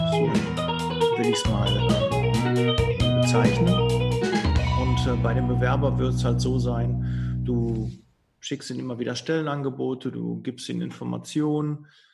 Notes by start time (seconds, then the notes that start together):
Already playing: E3 E5
0.12 G#4, closed hi-hat
0.24 A#4
0.34 E2 B4, snare, closed hi-hat
0.46 A#4
0.57 D#5, closed hi-hat
0.68 A#4
0.79 closed hi-hat
0.90 B4
1.01 A#4, closed hi-hat
1.12 F#4
1.23 G#4, closed hi-hat
1.33 B4
1.45 B1 C#5, kick, closed hi-hat
1.66 B4, closed hi-hat
1.79 A#4
1.89 D#5, snare, closed hi-hat
2.00 C#5
2.11 B1 G#4, closed hi-hat
2.23 A#4
2.33 B2, snare, closed hi-hat
2.45 F#4
2.56 A#4, closed hi-hat
2.68 D#5
2.78 B1 A#4, kick, closed hi-hat
2.90 B4
3.00 B2 D#5, kick, closed hi-hat
3.23 G#4, closed hi-hat
3.34 A#4
3.43 B1 B4, snare, closed hi-hat
3.56 A#4
3.67 D#5, closed hi-hat
3.78 A#4
3.89 closed hi-hat
4.00 B4
4.11 A#4, closed hi-hat
4.21 F#4, snare
4.32 G#4, snare
4.44 A#4, floor tom
4.55 B1 B4 D#5, kick, crash
4.63 F#5 B5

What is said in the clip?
So will ich es mal ähm, äh, bezeichnen. Und äh, bei dem Bewerber wird es halt so sein, du schickst ihm immer wieder Stellenangebote, du gibst ihm Informationen,